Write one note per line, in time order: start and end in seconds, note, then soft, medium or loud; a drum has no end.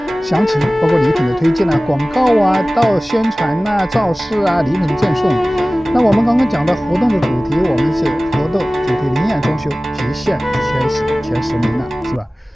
0.07 0.31 B2 medium
0.07 0.31 F#3 medium
0.07 0.38 F#4 loud
0.07 frame drum soft
0.35 0.47 B2 medium
0.35 0.47 F#3 medium
0.35 0.62 A4 loud
0.35 frame drum soft
0.48 0.60 B2 medium
0.48 0.60 F#3 medium
0.61 0.84 B2 medium
0.61 0.84 F#3 loud
0.61 1.17 A4 loud
0.61 frame drum medium
0.89 1.01 B2 medium
0.89 1.01 F#3 medium
0.89 frame drum soft
1.04 1.15 B2 medium
1.04 1.15 F#3 medium
1.15 1.39 B2 medium
1.15 1.40 F#3 loud
1.15 1.42 F#4 loud
1.15 frame drum soft
1.43 1.56 B2 medium
1.43 1.56 F#3 medium
1.43 1.72 E4 medium
1.43 frame drum soft
1.58 1.70 B2 medium
1.58 1.70 F#3 medium
1.70 1.94 D3 medium
1.70 1.94 A3 loud
1.70 3.64 D4 medium
1.70 frame drum medium
1.99 2.11 D3 medium
1.99 2.11 A3 medium
1.99 frame drum soft
2.13 2.25 D3 medium
2.13 2.25 A3 medium
2.26 2.49 D3 medium
2.26 2.50 A3 loud
2.26 frame drum medium
2.54 2.66 D3 medium
2.54 2.66 A3 medium
2.54 frame drum medium
2.68 2.80 D3 medium
2.68 2.80 A3 medium
2.82 3.05 D3 loud
2.82 3.05 A3 loud
2.82 frame drum medium
3.09 3.21 D3 medium
3.09 3.21 A3 medium
3.09 frame drum soft
3.24 3.35 D3 medium
3.24 3.35 A3 medium
3.38 3.60 D3 loud
3.38 3.60 A3 loud
3.38 frame drum medium
3.66 3.77 D3 medium
3.66 3.77 A3 medium
3.66 frame drum soft
3.79 3.90 D3 medium
3.79 3.90 A3 medium
3.92 8.32 D2 medium
3.92 4.15 D3 loud
3.92 4.15 A3 loud
3.92 frame drum medium
4.19 4.31 D3 medium
4.19 4.31 A3 medium
4.19 frame drum soft
4.32 4.44 D3 medium
4.32 4.44 A3 medium
4.32 4.91 D4 medium
4.47 4.69 D3 medium
4.47 4.70 A3 medium
4.47 frame drum medium
4.74 4.86 D3 medium
4.74 4.86 A3 medium
4.88 5.00 D3 medium
4.88 5.00 A3 medium
4.88 5.73 F#4 loud
4.88 frame drum soft
5.02 5.25 D3 medium
5.02 5.25 A3 medium
5.02 frame drum medium
5.30 5.42 D3 medium
5.30 5.41 A3 medium
5.44 5.55 D3 medium
5.44 5.55 A3 medium
5.44 frame drum soft
5.58 5.80 D3 medium
5.58 5.80 A3 medium
5.58 frame drum medium
5.72 6.05 E4 medium
5.85 5.97 D3 medium
5.85 5.97 A3 medium
5.85 frame drum medium
5.99 6.10 D3 medium
5.99 6.11 A3 medium
6.06 6.14 E4 medium
6.12 6.35 D3 medium
6.12 6.35 A3 medium
6.12 6.80 D4 medium
6.12 frame drum medium
6.39 6.51 D3 medium
6.39 6.51 A3 medium
6.54 6.65 D3 medium
6.54 6.65 A3 medium
6.67 6.90 D3 medium
6.67 6.90 A3 medium
6.67 frame drum medium
6.80 7.25 D4 medium
6.95 7.06 D3 medium
6.95 7.07 A3 medium
7.10 7.21 D3 medium
7.10 7.21 A3 medium
7.22 7.45 D3 medium
7.22 7.45 A3 loud
7.22 8.38 E4 medium
7.22 frame drum medium
7.52 7.62 D3 medium
7.52 7.62 A3 medium
7.64 7.76 D3 medium
7.64 7.76 A3 medium
7.64 frame drum soft
7.78 8.00 D3 medium
7.78 8.00 A3 loud
7.78 frame drum medium
8.05 8.17 D3 medium
8.05 8.17 A3 medium
8.05 frame drum medium
8.19 8.31 D3 medium
8.19 8.31 A3 medium
8.32 12.16 D2 medium
8.32 8.55 D3 medium
8.32 8.55 A3 medium
8.32 frame drum medium
8.36 9.48 F#4 medium
8.60 8.71 D3 medium
8.60 8.72 A3 medium
8.60 frame drum soft
8.74 8.85 D3 medium
8.74 8.86 A3 medium
8.87 9.10 D3 medium
8.87 9.10 A3 medium
8.87 frame drum medium
9.16 9.27 D3 medium
9.16 9.27 A3 medium
9.29 9.41 D3 medium
9.29 9.41 A3 medium
9.29 frame drum soft
9.43 9.65 D3 loud
9.43 9.65 A3 loud
9.43 frame drum medium
9.71 9.82 D3 medium
9.71 9.82 A3 medium
9.84 9.95 D3 medium
9.84 9.95 A3 medium
9.84 frame drum soft
9.98 10.21 D3 loud
9.98 10.21 A3 loud
9.98 frame drum medium
10.26 10.37 D3 medium
10.26 10.37 A3 medium
10.26 frame drum medium
10.40 10.51 D3 medium
10.40 10.51 A3 medium
10.40 10.85 B4 medium
10.53 10.75 D3 medium
10.53 10.76 A3 loud
10.53 frame drum medium
10.81 10.92 D3 medium
10.81 10.92 A3 medium
10.81 11.24 A4 loud
10.94 11.06 D3 medium
10.94 11.06 A3 medium
11.08 11.30 D3 medium
11.08 11.30 A3 medium
11.08 frame drum medium
11.24 11.74 E4 medium
11.35 11.47 D3 medium
11.35 11.47 A3 medium
11.49 11.61 D3 medium
11.49 11.61 A3 medium
11.49 frame drum soft
11.63 11.85 D3 medium
11.63 11.85 A3 medium
11.63 frame drum medium
11.72 11.80 A4 medium
11.78 12.02 F#4 medium
11.91 12.02 D3 medium
11.91 12.02 A3 medium
12.01 12.16 D3 medium
12.01 12.16 A3 medium
12.01 12.14 E4 medium
12.05 frame drum soft
12.12 12.16 D4 medium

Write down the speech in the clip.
详情，包括礼品的推荐啊、广告啊、到宣传呐、造势啊、礼品赠送。那我们刚刚讲的活动的主题，我们是活动主题零元装修，极限开始前十名了，是吧？